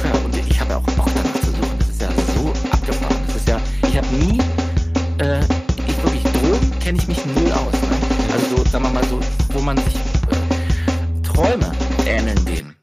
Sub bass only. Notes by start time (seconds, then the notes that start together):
Already playing: B1
1.43 A1
2.73 F#1
4.40 E2
5.69 B1
7.36 A1
8.10 G1
8.66 F#1
10.33 E2
11.62 B1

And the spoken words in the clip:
und ich habe ja auch Bock danach zu suchen. Das ist ja so abgefahren. Das ist ja, ich habe nie, äh, ich wirklich Drogen kenne ich mich null aus. Ne? Mhm. Also so, sagen wir mal so, wo man sich äh, Träume ähneln dem.